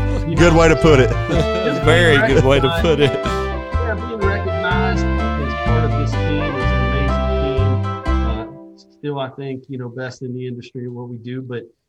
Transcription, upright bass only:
0, 0, Header, 1, 2, 480
1, 0, Start_track
1, 0, Key_signature, 0, "major"
1, 0, Tempo, 481155
1, 352, Time_signature, 2, 2, 24, 8
1, 9268, End_track
2, 0, Start_track
2, 0, Title_t, "Upright bass"
2, 0, Program_c, 0, 32
2, 0, Note_on_c, 0, 31, 85
2, 193, Note_off_c, 0, 31, 0
2, 360, Note_on_c, 0, 29, 80
2, 677, Note_off_c, 0, 29, 0
2, 854, Note_on_c, 0, 33, 94
2, 1165, Note_off_c, 0, 33, 0
2, 1339, Note_on_c, 0, 38, 80
2, 1647, Note_off_c, 0, 38, 0
2, 1815, Note_on_c, 0, 33, 81
2, 2123, Note_off_c, 0, 33, 0
2, 2289, Note_on_c, 0, 31, 75
2, 2596, Note_off_c, 0, 31, 0
2, 2766, Note_on_c, 0, 38, 92
2, 3073, Note_off_c, 0, 38, 0
2, 3242, Note_on_c, 0, 36, 74
2, 3553, Note_off_c, 0, 36, 0
2, 3726, Note_on_c, 0, 40, 97
2, 4039, Note_off_c, 0, 40, 0
2, 4219, Note_on_c, 0, 41, 95
2, 4529, Note_off_c, 0, 41, 0
2, 4696, Note_on_c, 0, 36, 103
2, 5180, Note_off_c, 0, 36, 0
2, 5180, Note_on_c, 0, 38, 88
2, 5486, Note_off_c, 0, 38, 0
2, 5646, Note_on_c, 0, 33, 98
2, 6121, Note_off_c, 0, 33, 0
2, 6121, Note_on_c, 0, 31, 91
2, 6430, Note_off_c, 0, 31, 0
2, 6607, Note_on_c, 0, 35, 96
2, 7087, Note_off_c, 0, 35, 0
2, 7087, Note_on_c, 0, 36, 85
2, 7395, Note_off_c, 0, 36, 0
2, 7556, Note_on_c, 0, 43, 85
2, 7870, Note_off_c, 0, 43, 0
2, 8047, Note_on_c, 0, 36, 82
2, 8276, Note_off_c, 0, 36, 0
2, 9268, End_track
0, 0, End_of_file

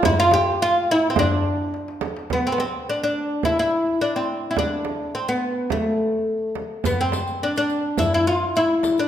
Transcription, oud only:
0, 0, Header, 1, 2, 480
1, 0, Start_track
1, 0, Tempo, 567644
1, 33, Time_signature, 4, 2, 24, 8
1, 7676, End_track
2, 0, Start_track
2, 0, Title_t, "Oud"
2, 0, Program_c, 0, 24
2, 43, Note_on_c, 0, 64, 91
2, 161, Note_off_c, 0, 64, 0
2, 166, Note_on_c, 0, 65, 91
2, 281, Note_off_c, 0, 65, 0
2, 284, Note_on_c, 0, 67, 88
2, 523, Note_off_c, 0, 67, 0
2, 526, Note_on_c, 0, 65, 92
2, 766, Note_off_c, 0, 65, 0
2, 772, Note_on_c, 0, 64, 91
2, 927, Note_off_c, 0, 64, 0
2, 930, Note_on_c, 0, 60, 61
2, 991, Note_off_c, 0, 60, 0
2, 1005, Note_on_c, 0, 62, 83
2, 1445, Note_off_c, 0, 62, 0
2, 1968, Note_on_c, 0, 59, 70
2, 2083, Note_off_c, 0, 59, 0
2, 2086, Note_on_c, 0, 60, 66
2, 2133, Note_on_c, 0, 59, 56
2, 2139, Note_off_c, 0, 60, 0
2, 2191, Note_off_c, 0, 59, 0
2, 2197, Note_on_c, 0, 60, 67
2, 2442, Note_off_c, 0, 60, 0
2, 2448, Note_on_c, 0, 62, 71
2, 2556, Note_off_c, 0, 62, 0
2, 2566, Note_on_c, 0, 62, 74
2, 2914, Note_off_c, 0, 62, 0
2, 2917, Note_on_c, 0, 64, 77
2, 3028, Note_off_c, 0, 64, 0
2, 3039, Note_on_c, 0, 64, 83
2, 3391, Note_off_c, 0, 64, 0
2, 3394, Note_on_c, 0, 62, 70
2, 3514, Note_off_c, 0, 62, 0
2, 3517, Note_on_c, 0, 60, 65
2, 3807, Note_off_c, 0, 60, 0
2, 3811, Note_on_c, 0, 64, 54
2, 3871, Note_off_c, 0, 64, 0
2, 3878, Note_on_c, 0, 62, 75
2, 4350, Note_off_c, 0, 62, 0
2, 4353, Note_on_c, 0, 60, 65
2, 4464, Note_off_c, 0, 60, 0
2, 4469, Note_on_c, 0, 59, 71
2, 4805, Note_off_c, 0, 59, 0
2, 4835, Note_on_c, 0, 57, 56
2, 5520, Note_off_c, 0, 57, 0
2, 5801, Note_on_c, 0, 59, 69
2, 5920, Note_off_c, 0, 59, 0
2, 5925, Note_on_c, 0, 60, 70
2, 6282, Note_off_c, 0, 60, 0
2, 6285, Note_on_c, 0, 62, 74
2, 6396, Note_off_c, 0, 62, 0
2, 6406, Note_on_c, 0, 62, 78
2, 6751, Note_off_c, 0, 62, 0
2, 6755, Note_on_c, 0, 64, 79
2, 6865, Note_off_c, 0, 64, 0
2, 6886, Note_on_c, 0, 64, 77
2, 6992, Note_off_c, 0, 64, 0
2, 6995, Note_on_c, 0, 65, 80
2, 7240, Note_off_c, 0, 65, 0
2, 7243, Note_on_c, 0, 64, 82
2, 7602, Note_off_c, 0, 64, 0
2, 7606, Note_on_c, 0, 62, 68
2, 7676, Note_off_c, 0, 62, 0
2, 7676, End_track
0, 0, End_of_file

